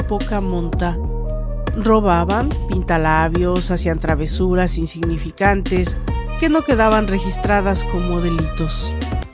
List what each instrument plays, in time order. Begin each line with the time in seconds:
0.00 808-style bass D#1, violin section D#5 D#6
0.20 snare
0.41 violin section A#4 A#5
0.62 violin section F#4 F#5
0.73 808-style bass D#1, kick
0.83 violin section A#4 A#5
0.94 808-style bass D#2
1.04 808-style bass D#1, violin section A#4 A#5
1.26 violin section D#5 D#6
1.47 violin section D5 D6
1.67 808-style bass D#1, violin section D#5 D#6, kick, cross-stick
2.09 808-style bass D#2, violin section A#4 A#5
2.30 violin section F#4 F#5, snare
2.41 808-style bass D#1, kick
2.51 808-style bass D#1, violin section A#4 A#5, kick, snare
2.72 808-style bass D#1, kick
3.14 808-style bass D#2
3.24 808-style bass D#1
3.35 808-style bass D#1, kick, cross-stick
3.56 snare
3.77 808-style bass D#2
3.93 808-style bass D#1
4.08 808-style bass D#1, kick
4.29 808-style bass D#2
4.40 808-style bass D#1
4.71 808-style bass A#1
5.03 808-style bass F#1, kick, cross-stick
5.45 808-style bass D#1, kick
5.66 snare
5.76 808-style bass D#1, kick
5.87 808-style bass D#1, kick, cross-stick
6.08 808-style bass D#1, violin section A#4 A#5, kick, closed hi-hat
6.28 violin section D#5 D#6
6.39 closed hi-hat
6.50 violin section D5 D6
6.70 808-style bass D#1, violin section D#5 D#6, kick, cross-stick, closed hi-hat
6.92 snare, closed hi-hat
7.13 violin section A#4 A#5, closed hi-hat
7.33 violin section F#4 F#5, closed hi-hat
7.44 808-style bass D#1, kick
7.55 violin section A#4 A#5
7.65 808-style bass D#2
7.76 808-style bass D#1, violin section A#4 A#5, closed hi-hat
7.97 violin section D#5 D#6
8.18 violin section D5 D6
8.38 808-style bass D#1, violin section D#5 D#6, kick, cross-stick, closed hi-hat
8.59 closed hi-hat
8.80 808-style bass D#2, violin section A#4 A#5
8.91 closed hi-hat
9.01 violin section F#4 F#5, snare
9.12 808-style bass D#1, kick, closed hi-hat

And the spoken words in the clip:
poca monta. Robaban, pintalabios, hacían travesuras insignificantes que no quedaban registradas como delitos.